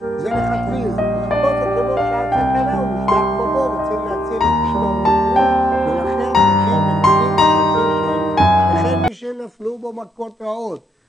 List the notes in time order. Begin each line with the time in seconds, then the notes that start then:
Already playing: G2 A#3 G4 D5 G5
0.00 A#4
0.31 A#1 F5
0.67 G3
0.98 G4 D#5
1.31 D4 D5
1.65 G4
1.97 D4 F5
2.32 C2 G5
2.72 G3
3.08 G4 C6
3.45 D#4
3.79 D#5
4.11 G4
4.41 D#2 A#5
4.75 G3
5.05 G4 A5
5.36 C4 G5
5.72 C5
6.04 G4
6.35 G2 A#5
6.72 D#3
7.04 G4 C6
7.38 D#4 A#5
7.74 A#4
8.07 D#4
8.37 F#2 G#5
8.73 E3
9.04 F#5